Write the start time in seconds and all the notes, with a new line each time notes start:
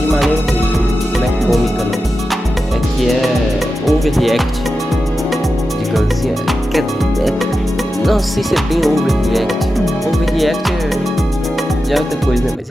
Already playing: F#3 A3 C#4 E4 G#4 F#5 E6
0.10 F#1, high agogo, shaker
0.22 G#1, kick, clap, low woodblock, shaker
0.37 shaker
0.48 G#1, cross-stick, open hi-hat, shaker
0.62 F#1, high agogo, shaker
0.73 F#1 F#3 A3 C#4 E4 G#4, kick, high agogo, shaker
0.89 shaker
1.01 open hi-hat, shaker
1.15 F#1, cross-stick, high agogo, shaker
1.25 F#3 G#3 C#4 E4 G#4, kick, low woodblock, shaker
1.32 A3
1.41 mid tom, shaker
1.53 F#1, open hi-hat, high agogo, shaker
1.67 shaker
1.79 high agogo, shaker
1.93 cross-stick, shaker
2.05 G#1, open hi-hat, shaker
2.19 high agogo, shaker
2.31 A5, clap, low woodblock, shaker
2.45 G#1 G#4 E5, shaker
2.57 F#1 E4 C#5, cross-stick, open hi-hat, shaker
2.71 G#1 C#4 A4, high agogo, shaker
2.82 E3 B3 C#4 D#4 G#4 C#5, kick, downlifter, high agogo, shaker
2.98 shaker
3.08 E3 B3 C#4 D#4 F#4, shaker
3.23 cross-stick, high agogo, shaker
3.35 kick, low woodblock, shaker
3.50 shaker
3.61 cross-stick, high agogo, shaker
3.76 shaker
3.87 kick, high agogo, shaker
4.02 shaker
4.13 shaker
4.28 high agogo, shaker
4.40 kick, clap, shaker
4.54 shaker
4.64 E3 B3 C#4 D#4 G#4, cross-stick, shaker
4.80 high agogo, shaker
4.90 E3 B3 C#4 D#4 G#4, kick, high agogo, shaker
5.06 shaker
5.17 E3 B3 C#4 D#4 F4, shaker
5.26 F#4
5.32 cross-stick, high agogo, shaker
5.44 kick, low woodblock, shaker
5.59 shaker
5.70 high agogo, shaker
5.85 shaker
5.96 kick, high agogo, shaker
6.10 cross-stick, shaker
6.22 shaker
6.36 high agogo, shaker
6.47 F3 B3 C#4 D#4 G#4 C#5, kick, clap, shaker
6.63 shaker
6.73 F3 B3 C#4 D#4 G#4, cross-stick, shaker
6.89 high agogo, shaker
6.99 F#3 A3 C#4 E4 G#4 G#5, kick, high agogo, shaker
7.15 shaker
7.25 F#3 A3 C#4 E4 A4, shaker
7.40 cross-stick, high agogo, shaker
7.52 kick, low woodblock, shaker
7.67 shaker
7.79 cross-stick, high agogo, shaker
7.93 shaker
8.05 kick, high agogo, shaker
8.19 shaker
8.31 shaker
8.45 high agogo, shaker
8.57 kick, clap, shaker
8.71 shaker
8.82 F#3 A3 C#4 E4 G#4, cross-stick, shaker
8.97 high agogo, shaker
9.08 F#3 A3 C#4 E4 G#4 D#5, kick, high agogo, shaker
9.24 shaker
9.34 F#3 A3 C#4 E4 F#4, shaker
9.49 cross-stick, high agogo, shaker
9.61 kick, low woodblock, shaker
9.76 mid tom, shaker
9.87 high agogo, shaker
10.02 shaker
10.13 kick, high agogo, shaker
10.28 cross-stick, shaker
10.39 shaker
10.54 high agogo, shaker
10.66 kick, clap, shaker
10.80 shaker
10.91 F#3 A3 C#4 E4 G#4, cross-stick, shaker
11.06 high agogo, shaker
11.17 E3 B3 C#4 D#4 G#4 C#5, kick, high agogo, shaker
11.32 shaker
11.43 E3 B3 C#4 D#4 G#4, shaker
11.58 cross-stick, high agogo, shaker
11.70 kick, low woodblock, shaker
11.85 shaker
11.96 cross-stick, high agogo, shaker
12.11 shaker
12.22 kick, high agogo, shaker
12.37 shaker
12.48 shaker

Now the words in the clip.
de maneira ruim, não, não é cômica não. É que é overreact. Digamos assim, é, é, é, não sei se é bem overreact Overreact é, já é outra coisa, né? Mas